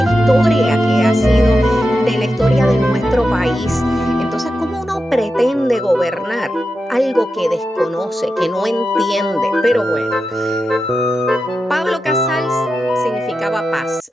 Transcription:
0.06 A1 A2 A3 C4 F4 F5 C6
0.44 E5
0.64 F5
1.04 E5
1.23 B1 B2 F#4 A4 D#5
1.62 B4
1.82 A4
2.41 C2 C3 G3 C4 E4 G4 E5 C6
2.62 D5
2.82 C5
3.02 B1 B2 B3 D#4 A4 B5
3.23 B4
3.44 F#4
3.65 E1 E2 E4 G4
4.94 E3 G5
5.14 A5
5.34 G4 B4 B5
5.54 B2 D6
5.74 E6
5.94 G4 B4
6.14 G3 B5
6.35 C6
6.54 E4 B4 B5
6.74 G3 G5
7.14 E4 B4 B5
7.34 A3 C6
7.55 A5
7.76 F#4 C5 D6
7.97 A3
8.36 F#4 C5 C6
8.56 G3 B5
8.95 E4 B4
9.14 G3 B5
9.34 B5
9.52 E4 B4 G6
9.72 A2 F6
10.11 A4 C5 E6
10.31 A2 F6
10.69 A4 C5 E6
10.89 B2 D#6
11.28 A4 C5 B5
11.47 F#3 A5
11.85 A4 C5
12.05 C3 G4 E5 E6
12.25 D6
12.35 A4
12.46 C6
12.66 B2 B4 D#5 A5
12.88 B5
13.10 F#5
13.31 E3 B4 E5 G5

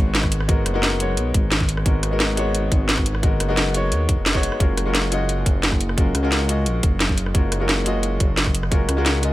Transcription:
Already playing: G#1 G#3 B3 D#4 F#4 A#4 C#5
0.15 snare, closed hi-hat
0.23 kick, cross-stick
0.32 closed hi-hat
0.41 cross-stick
0.48 G#3 B3 D#4 F#4 A#4, kick, closed hi-hat
0.66 F#1, cross-stick, closed hi-hat
0.74 G#3 B3 D#4 F#4 A#4
0.83 snare, closed hi-hat
0.99 G#3 B3 D#4 F#4 C#5, closed hi-hat
1.17 B1, closed hi-hat
1.34 G#1, kick, closed hi-hat
1.52 snare, closed hi-hat
1.60 kick, snare
1.69 closed hi-hat
1.77 cross-stick
1.85 G#1 G#3 B3 D#4 F#4 A#4, kick, closed hi-hat
2.03 cross-stick, closed hi-hat
2.11 G#3 B3 D#4 F#4 A#4
2.20 snare, closed hi-hat
2.36 G#3 B3 D#4 F#4 C#5, closed hi-hat
2.55 closed hi-hat
2.72 G#1, kick, closed hi-hat
2.89 snare, closed hi-hat
2.98 kick, cross-stick
3.06 closed hi-hat
3.15 cross-stick
3.23 G#3 B3 D#4 F#4 A#4, kick, closed hi-hat
3.40 F#1, cross-stick, closed hi-hat
3.48 G#3 B3 D#4 F#4 A#4
3.57 snare, closed hi-hat
3.73 G#3 B3 D#4 F#4 C#5, closed hi-hat
3.92 D#2, closed hi-hat
4.09 kick, closed hi-hat
4.18 F#1
4.26 snare, closed hi-hat
4.34 G#3 B3 D#4 F#4 C#5, kick, snare
4.43 closed hi-hat
4.52 cross-stick
4.60 F#1 G#3 C#4 F4 F#4 A#4, kick, closed hi-hat
4.77 cross-stick, closed hi-hat
4.85 G#3 C#4 F4 F#4 A#4
4.95 snare, closed hi-hat
5.10 G#3 C#4 F4 F#4 D#5, closed hi-hat
5.29 closed hi-hat
5.46 F#1, kick, closed hi-hat
5.63 snare, closed hi-hat
5.72 kick, cross-stick
5.81 closed hi-hat
5.89 cross-stick
5.97 G#3 C#4 F4 F#4 A#4, kick, closed hi-hat
6.15 C#2, cross-stick, closed hi-hat
6.23 G#3 C#4 F4 F#4 A#4
6.32 snare, closed hi-hat
6.47 G#3 C#4 F4 F#4 D#5, closed hi-hat
6.66 A#1, closed hi-hat
6.83 F#1, kick, closed hi-hat
7.00 snare, closed hi-hat
7.09 kick, snare
7.18 closed hi-hat
7.26 cross-stick
7.34 F#1 G#3 C#4 F4 F#4 A#4, kick, closed hi-hat
7.52 cross-stick, closed hi-hat
7.60 G#3 C#4 F4 F#4 A#4
7.69 snare, closed hi-hat
7.84 G#3 C#4 F4 F#4 D#5, closed hi-hat
8.03 closed hi-hat
8.20 F#1, kick, closed hi-hat
8.37 snare, closed hi-hat
8.46 kick, cross-stick
8.55 closed hi-hat
8.63 cross-stick
8.71 G#3 C#4 F4 F#4 A#4, kick, closed hi-hat
8.89 C#2, cross-stick, closed hi-hat
8.97 G#3 C#4 F4 F#4 A#4
9.06 snare, closed hi-hat
9.21 G#3 C#4 F4 F#4 D#5, closed hi-hat

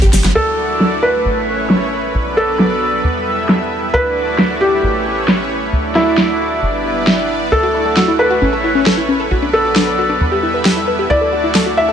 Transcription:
0.02 G1 G4, closed hi-hat, shaker
0.13 G1 G4, snare, open hi-hat, shaker
0.24 G1 B3, snare, closed hi-hat, shaker
0.35 D2 A3 D4 E4 F#4 A4 D5
0.80 snare
1.03 B4
1.25 A1 C#4 E4 B4 C#5
1.70 snare
2.14 B1 F#3 B3 D4 D5
2.37 A4
2.59 snare
3.04 E2 G3 E4 E5
3.49 snare
3.94 D2 A3 D4 F#4 B4 D5
4.38 snare
4.61 G4
4.83 A1 C#4 B4 C#5
5.28 snare
5.73 D2 A3 D4 F#4 D5
5.95 E4, snare
6.17 snare
6.62 G1 G3 B3 B4 D5
7.07 snare
7.52 D2 A3 E4 F#4 A4
7.63 F#4
7.74 E4
7.86 A4
7.97 F#4, snare
8.08 E4
8.19 A4 B4
8.30 F#4
8.41 A1 C#4 B4 C#5
8.53 A4
8.64 E4
8.75 C#4
8.86 A4, snare
8.97 E4
9.09 C#4
9.20 A4
9.31 B1 F#3 B3 D4 F#4 D5
9.42 D4
9.53 A4 B4
9.65 F#4
9.76 D4, snare
9.87 B4
9.98 F#4
10.09 D4
10.20 E2 G3 E4 B4 E5
10.32 G4
10.43 E4
10.54 B4
10.65 G4, snare
10.77 E4
10.88 B4
10.99 G4
11.10 D2 A3 D4 E4 F#4 D5
11.21 A4
11.33 F#4
11.44 E4
11.55 A4, snare
11.66 F#4
11.77 E4 E5
11.89 A4

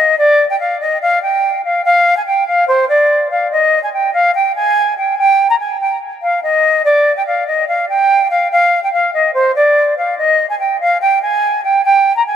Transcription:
Already playing: D#5
0.18 D5
0.50 G5
0.59 F5
0.80 D#5
1.01 F5
1.22 G5
1.64 F5
1.84 F5
2.16 G#5
2.26 G5
2.47 F5
2.68 C5
2.88 D5
3.30 F5
3.51 D#5
3.83 G#5
3.93 G5
4.13 F5
4.34 G5
4.55 G#5
4.97 G5
5.17 G5
5.50 A#5
5.59 G#5
5.80 G5
6.22 F5
6.43 D#5
6.84 D5
7.16 G5
7.26 F5
7.47 D#5
7.68 F5
7.89 G5
8.30 F5
8.51 F5
8.83 G5
8.92 F5
9.13 D#5
9.34 C5
9.55 D5
9.97 F5
10.17 D#5
10.49 G#5
10.59 G5
10.80 F5
11.01 G5
11.22 G#5
11.64 G5
11.85 G5
12.16 A#5
12.26 G#5

